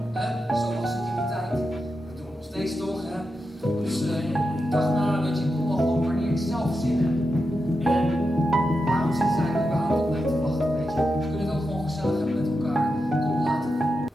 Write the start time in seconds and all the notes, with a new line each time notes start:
Already playing: A#2 A#4 D#5
0.16 F#5
0.50 A#2 D5 G#5
0.84 F#5
1.18 F5
1.50 D#2 F#4 D#5
2.55 F#3 A#3 D#4
3.63 G#2 D#4 G#4 B4
3.83 B3
4.01 D#3
4.20 B3
4.35 D#3 G#5
4.55 B3
4.72 D#3 B4 D#5 F#5
4.89 B3
5.07 D#3
5.24 B3
5.43 D#3
5.59 B3
5.77 E2 G#4 B4 E5
5.96 E3
6.14 G#3
6.30 E3
6.47 G#3
6.64 E3
6.83 B2
7.00 E3
7.17 G#3
7.34 E3
7.52 G#3
7.68 E3
7.86 E2 B4 C#5 G#5
8.03 E3
8.20 G#3
8.37 E3
8.53 G#3 B5
8.70 E3
8.87 B2 A#5
9.05 E3
9.21 G#3 G#5
9.38 E3
9.55 G#3 E5
9.73 E3
9.90 D#2 G#4 B4 D#5
10.08 D#3
10.25 B3 C#5
10.44 D#3
10.60 B3 D#5
10.79 D#3
10.88 G#5
10.97 D#2 A#4 D#5 G5
11.14 D#3
11.33 G3
11.51 D#3
11.68 G3
11.87 D#3
12.04 G#2 D#4 F#4 B4
12.22 B3
12.39 D#3
12.58 B3
12.76 D#3 G#5
12.93 B3
13.11 D#3 F#5
13.29 B3
13.47 D#3 A#5
13.63 B3
13.81 D#3 G#5
13.99 B3